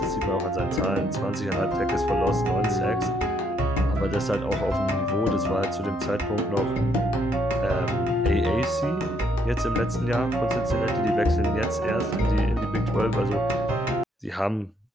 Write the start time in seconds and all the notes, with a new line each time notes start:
Already playing: F1 C4 A4 C5 A5 C6
0.02 high bongo, high conga, high timbale, low timbale
0.21 F2 F3 F4 F5, high bongo, high conga, high timbale, claves
0.40 F4 F5, high bongo, high conga
0.59 D#2 C3 C4 C5 D#5 D#6, high conga, high timbale
0.71 high timbale
0.77 F2, high bongo, low bongo, high conga, claves
0.84 low timbale
0.96 D#3 D#4 D#5, high bongo, high conga, low timbale
1.15 C3 C4 C5, high bongo, high conga
1.33 high bongo, high conga, high timbale
1.52 D#3 D#4 F4 D#5 F5, high bongo, high conga, high timbale, low timbale, claves
1.71 C2 C4 F4 C5 F5 C6, high bongo, high conga
1.89 G#4 G#5, high bongo, high conga, low conga, high timbale, claves
2.08 F3 F4 F5, high conga, low conga, high timbale
2.27 A#1 C4 C5 C6, high bongo, low bongo, high conga, low timbale
2.45 G#3 F#4 G#4 F#5 G#5, high bongo, high conga, high timbale
2.64 high bongo, high conga, high timbale, claves
2.83 C#4 C#5 C#6, high bongo, high conga
3.01 high bongo, high conga, high timbale, low timbale
3.21 F2 G#3 G#4 G#5, high bongo, high conga, high timbale, claves
3.39 F4 F5, high bongo, high conga
3.58 C#2 C#3 C#4 C#5 D#5 D#6, high conga, high timbale
3.76 C2, high bongo, low bongo, high conga, high timbale, low timbale, claves
3.95 E3 E4 E5, high bongo, high conga
4.14 C3 C4 C5, high bongo, high conga
4.32 high bongo, high conga, high timbale
4.51 E3 E4 E5 E6, high bongo, high conga, high timbale, low timbale, claves
4.70 G2 C4 C5 E5 C6 E6, high bongo, high conga
4.89 D5 D6, high bongo, high conga, low conga, high timbale, claves
5.08 G3 G4 G5, high conga, high timbale
5.26 F2 C4 C5 D5 C6 D6, high bongo, low bongo, high conga, low timbale
5.45 F3 F4 D#5 F5 D#6, high bongo, high conga, high timbale
5.64 high bongo, high conga, high timbale, claves
5.82 C4 C5 C6, high bongo, high conga
6.01 high bongo, high conga, high timbale, low timbale
6.20 F2 F3 F4 F5, high bongo, high conga, high timbale, claves
6.38 high bongo, high conga, high timbale
6.57 C2 C3 C4 C5, high bongo, high conga
6.76 A#1, high conga, low timbale, claves
6.94 F3 F4 F5, low bongo, high conga, low timbale
7.13 C3 C4 C5, high bongo, high conga
7.32 F3 F4 C#5 F5 C#6, high bongo, high conga, high timbale
7.51 high bongo, high conga, high timbale, low timbale, claves
7.69 A#2 C3 C4 C5 D#5 D#6, high bongo, high conga
7.88 F4 F5, high bongo, high conga, low conga, high timbale, claves
8.07 F3 F4 F5, high conga, low conga, high timbale
8.25 D#2, high bongo, low bongo, high conga, low timbale
8.44 A#3 A#4 C#5 A#5 C#6, high bongo, high conga, high timbale
8.63 C#5 C#6, high bongo, high conga, high timbale, claves
8.82 F#3 F#4 D#5 F#5 D#6, high bongo, high conga
9.01 high bongo, high conga, high timbale, low timbale
9.19 A#1 A#3 A#4 A#5, high bongo, high conga, high timbale, claves
9.38 high bongo, high conga
9.57 G#1 D#4 D#5 D#6, high conga, high timbale
9.76 A#1, high bongo, low bongo, high conga, high timbale, low timbale, claves
9.94 A#3 A#4 A#5, high bongo, high conga
10.13 C3 C4 C5, high bongo, high conga
10.32 F3 F4 C#5 F5 C#6, high bongo, high conga, high timbale
10.51 high bongo, high conga, high timbale, low timbale, claves
10.70 F2 C3 C4 C5, high bongo, high conga
10.88 F4 F5, high bongo, high conga, low conga, high timbale, claves
11.07 F3 F4 F5, high conga, low conga, high timbale
11.25 D#2, high bongo, low bongo, high conga, low timbale
11.44 A#3 A#4 D#5 A#5 D#6, high bongo, high conga, high timbale
11.63 C#5 C#6, high bongo, high conga, high timbale, claves
11.82 F#3 F#4 F#5, high bongo, high conga
11.88 low timbale
12.00 D#5 D#6, high bongo, high conga, high timbale
12.13 low timbale
12.19 A#1 A#3 A#4 A#5, high bongo, high conga, claves
12.25 low timbale
12.38 high bongo, high conga, low timbale
12.56 G#1 D#4 D#5 D#6, high conga
12.62 low timbale
12.75 A#1, high bongo, low bongo, high conga, low timbale, claves
12.88 low timbale
12.94 A#3 A#4 A#5, high bongo, high conga
13.00 low timbale
13.13 C3 C4 C5, high bongo, high conga
13.31 F3 F4 C#5 F5 C#6, high bongo, high conga, high timbale
13.50 high bongo, high conga, high timbale, low timbale, claves
13.68 F2 C3 C4 C5 D#5 D#6, high bongo, high conga
13.87 F4 F5, high bongo, high conga, low conga, high timbale, claves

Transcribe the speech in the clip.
Das sieht man auch an seinen Zahlen. 20,5 Tackles for Loss, 9 Sacks. Mhm. Aber das halt auch auf dem Niveau, das war halt zu dem Zeitpunkt noch ähm, AAC, jetzt im letzten Jahr von Cincinnati. Die wechseln jetzt erst in die, in die Big 12. Also, sie haben